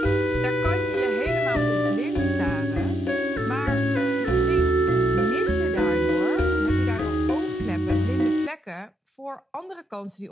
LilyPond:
<<
  \new Staff \with { instrumentName = "Clarinet" } { \time 7/8 \key fis \dorian \tempo 4 = 99 b'4. b'8 e''8 d''8 r8 | cis''4 r8 cis''8 a'8 cis''8 b'8 | a'2 cis''8 b'4 | ais'8 fis'8 gis'8 fis'2 | }
  \new Staff \with { instrumentName = "Kalimba" } { \time 7/8 \key fis \dorian g'4 fis'8 g'4 d'8 d'8 | fis'4 e'8 fis'4 cis'8 cis'8 | fis'4 e'8 fis'4 dis'8 dis'8 | fis'4 dis'8 fis'4 dis'8 dis'8 | }
  \new Staff \with { instrumentName = "Vibraphone" } { \time 7/8 \key fis \dorian r2. r8 | cis'2.~ cis'8 | fis'2.~ fis'8 | dis'2~ dis'8 dis'4 | }
  \new Staff \with { instrumentName = "Upright bass" } { \clef bass \time 7/8 \key fis \dorian g,8 b,8 g,8 r8 b,8 b,8 r8 | fis,8 a,8 fis,8 r8 a,8 a,8 r8 | b,,8 dis,8 b,,8 r8 dis,8 dis,8 r8 | dis,8 fis,8 dis,8 r8 fis,8 fis,8 r8 | }
>>